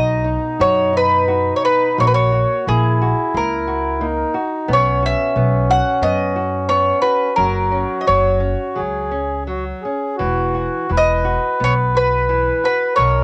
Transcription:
Already playing: B1 B2 D#4 F#4 D#5
0.24 D#4
0.59 F#2 F#4 C#5
0.93 D#4 B4
1.28 F#4
1.56 C#5
1.64 D#4 B4
1.97 A#1 A#3 F#4 C#5
2.07 B4
2.14 C#5
2.32 F#4
2.67 A#1 A#3 E4 G#4
3.02 F#4
3.34 C#2 A#3 A#4
3.67 F#4
4.00 A#3 D#4
4.34 F#4
4.68 B1 B3 C#4
4.73 C#5
5.02 F#4 E5
5.36 B1 B3
5.70 F#4 F#5
6.01 F#2 B3 D#5
6.36 F#4
6.69 B3 C#5
7.02 F#4 B4
7.36 F#1 F#3 F#4 A#4
7.71 C#4
8.01 D#5
8.07 F#1 F#3 C#5
8.40 C#4
8.76 C#2 F#3 G#4
9.11 C#4
9.47 F#3 F#4
9.83 C#4 G#4
10.17 E1 E3 F#4
10.55 F#4
10.90 E1 E3 B4
10.98 D#5
11.25 F#4
11.60 B1 B3
11.64 C#5
11.95 F#4 B4
12.29 E3
12.64 F#4 B4
12.95 B1 B2 A#4 C#5

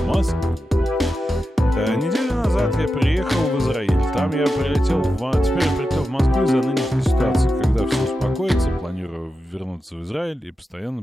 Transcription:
Already playing: E4 G4 B4
0.00 E1
0.14 kick, closed hi-hat
0.28 E2, closed hi-hat
0.42 E1, closed hi-hat
0.57 closed hi-hat
0.71 E1 E4 G4 B4, kick, closed hi-hat
0.86 closed hi-hat
1.00 E1, snare, closed hi-hat
1.15 closed hi-hat
1.29 E1, open hi-hat
1.43 closed hi-hat
1.58 A1 C4 A4 B4, kick, closed hi-hat
1.72 closed hi-hat
1.87 A2, closed hi-hat
2.01 closed hi-hat
2.15 snare, closed hi-hat
2.30 A1, closed hi-hat
2.44 C4 A4 B4, kick, closed hi-hat
2.59 A2, closed hi-hat
2.73 A1, closed hi-hat
2.88 closed hi-hat
3.02 A1, kick, closed hi-hat
3.17 C4 A4 C5, closed hi-hat
3.31 A1, snare, clap, closed hi-hat
3.45 closed hi-hat
3.60 A1, open hi-hat
3.74 closed hi-hat
3.89 F#1 C#4 F#4 A4, kick, closed hi-hat
4.03 closed hi-hat
4.17 F#2, closed hi-hat
4.32 C#4 F#4 A4, closed hi-hat
4.46 snare, closed hi-hat
4.61 F#1, closed hi-hat
4.75 kick, closed hi-hat
4.89 F#2, closed hi-hat
5.04 F#1, closed hi-hat
5.18 closed hi-hat
5.33 F#1 C#4 F#4 A4, kick, closed hi-hat
5.48 closed hi-hat
5.62 F#1, snare, clap, closed hi-hat
5.76 closed hi-hat
5.91 F#1, open hi-hat
6.05 closed hi-hat
6.19 C2 C4 E4 G4, kick, closed hi-hat
6.34 closed hi-hat
6.48 C3, closed hi-hat
6.63 closed hi-hat
6.77 snare, closed hi-hat
6.92 C2, closed hi-hat
7.06 C4 E4 F#4, kick, closed hi-hat
7.20 C3, closed hi-hat
7.35 C2, kick, closed hi-hat
7.49 closed hi-hat
7.64 C2, kick, closed hi-hat
7.78 C4 E4 G4, closed hi-hat
7.92 C2, snare, clap, closed hi-hat
8.07 closed hi-hat
8.21 C2, closed hi-hat
8.36 closed hi-hat
8.50 E1 B3 E4 G4, kick, clap

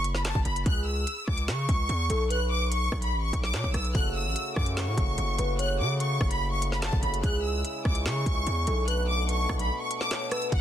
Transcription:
Already playing: F#1
0.04 closed hi-hat
0.14 B5, snare
0.25 A5, snare, clap, closed hi-hat
0.35 F#1, kick
0.45 F#1 B5, closed hi-hat
0.56 closed hi-hat
0.66 C#2 G#4 F#6, kick, closed hi-hat
0.87 E6
1.07 closed hi-hat
1.28 C#2 D6, kick, cross-stick
1.38 closed hi-hat
1.48 C#3 C#6, snare, clap
1.69 C#2, kick, closed hi-hat
1.89 E2, closed hi-hat
2.10 B1 A4, closed hi-hat
2.30 B4 F#6, closed hi-hat
2.51 D6
2.72 C#6, closed hi-hat
2.92 B1, kick, cross-stick
3.02 B5, closed hi-hat
3.13 A1
3.23 C#6
3.33 B1, kick, closed hi-hat
3.43 D6, snare
3.54 B2 C#5, snare, clap, closed hi-hat
3.64 B1, kick
3.74 B1 B4 E6, cross-stick, closed hi-hat
3.85 closed hi-hat
3.95 F#1 C#3 A3 F#4 A4 F#6, kick, closed hi-hat
4.15 E6
4.26 A1
4.36 closed hi-hat
4.56 F#2 D6, kick, cross-stick
4.66 closed hi-hat
4.77 C#6, snare, clap
4.87 A2
4.97 F#1, kick, closed hi-hat
5.18 F#1, closed hi-hat
5.38 F#1 B4, closed hi-hat
5.59 C#5 F#6, closed hi-hat
5.80 C#3 D6
6.00 C#6, closed hi-hat
6.21 F#1, kick, cross-stick
6.31 B5, closed hi-hat
6.52 C#6
6.62 closed hi-hat
6.72 B5, snare
6.82 A5, snare, clap, closed hi-hat
6.93 F#1, kick
7.03 F#1 B5, closed hi-hat
7.14 closed hi-hat
7.23 C#2 G#3 E4 G#4 F#6, kick, closed hi-hat
7.44 E6
7.65 closed hi-hat
7.85 C#2 D6, kick, cross-stick
7.95 closed hi-hat
8.06 C#3 C#6, snare, clap
8.26 C#2, kick, closed hi-hat
8.47 E2, closed hi-hat
8.67 B1 A4, closed hi-hat
8.88 B2 A3 D4 B4 F#6, closed hi-hat
9.08 D6
9.29 C#6, closed hi-hat
9.49 B1, kick, cross-stick
9.59 B5, closed hi-hat
9.80 C#6
9.91 closed hi-hat
10.01 D6, snare
10.11 C#5, snare, clap, closed hi-hat
10.31 B4 E6, cross-stick, closed hi-hat
10.42 closed hi-hat
10.52 F#1 F#5, kick, closed hi-hat

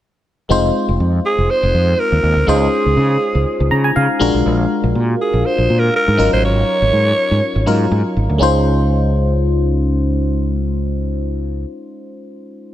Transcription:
0.49 F1 G#3 C4 D#4 F4 C5
0.89 F1
1.00 F2
1.26 G#4
1.38 F1
1.50 C5
1.63 F1
1.74 F2
1.99 A#4
2.12 D#2
2.23 D#2
2.36 D2
2.47 C#2 G#3 C#4 D#4 F4 G#4 C5
2.86 C#2
2.97 C#3
3.35 C#2
3.60 C#2
3.71 C#3 A#5
3.84 G#5
3.96 C#3 F5
4.19 A#1 G#3 D4 F4 F#4 A#4
4.34 B1
4.46 A#1
4.84 A#1
4.95 A#2
5.21 G#4
5.33 A#1
5.46 C5
5.58 A#1
5.70 A#2
5.79 A#4
5.96 A#4
6.08 G#2
6.17 G#1 F#3 C#4 D#4 F4 A#4
6.33 A1 C5
6.44 G#1 C#5
6.82 G#1
6.93 G#2
7.31 G#2
7.56 G#1
7.66 G#2 F#3 C#4 D#4 F4 A#4
7.91 G#2
8.17 G#1
8.30 D2
8.38 C#2 G#3 C#4 D#4 F4
8.43 C5

